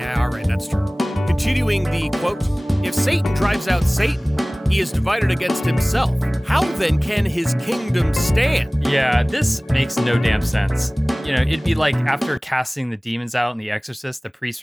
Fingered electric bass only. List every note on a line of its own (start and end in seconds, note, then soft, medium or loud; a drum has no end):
0.05 muted fingered electric bass stroke soft
0.16 0.28 B1 medium
0.45 0.56 F#2 loud
0.73 0.84 G2 loud
1.16 1.25 G2 medium
1.28 1.40 E1 medium
1.44 1.56 F#1 loud
1.56 2.01 G1 loud
2.01 2.10 A1 medium
2.29 muted fingered electric bass stroke soft
2.41 2.53 G1 medium
2.70 2.81 G2 loud
2.97 3.09 G2 loud
3.13 3.22 G2 medium
3.25 3.37 G1 medium
3.41 3.50 A1 medium
3.70 3.78 B1 medium
3.82 4.14 B1 loud
4.25 4.34 D2 loud
4.53 muted fingered electric bass stroke soft
4.66 4.77 D2 medium
4.94 5.05 A2 medium
5.22 5.33 B2 medium
5.64 5.74 B2 medium
5.78 5.89 G#1 medium
5.93 6.02 A1 medium
6.05 6.38 B1 loud
6.48 6.58 D2 loud
6.77 muted fingered electric bass stroke soft
6.90 7.01 D2 medium
7.17 7.29 A2 medium
7.45 7.57 B2 loud
7.89 7.98 B2 loud
8.01 8.13 G#1 medium
8.17 8.26 A1 medium
8.29 8.62 B1 medium
8.73 8.82 D2 loud
9.01 muted fingered electric bass stroke soft
9.14 9.25 D2 medium
9.42 9.53 A2 medium
9.70 9.81 B2 loud
10.14 10.23 B2 medium
10.25 10.37 G#1 medium
10.41 10.50 A1 medium
10.53 10.86 B1 loud
10.97 11.06 D2 loud
11.25 muted fingered electric bass stroke medium
11.38 11.49 D2 medium
11.66 11.77 A2 medium
11.92 12.04 B2 loud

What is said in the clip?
Yeah, all right, that's true. Continuing the quote If Satan drives out Satan, he is divided against himself. How then can his kingdom stand? Yeah, this makes no damn sense. You know, it'd be like after casting the demons out in The Exorcist, the priest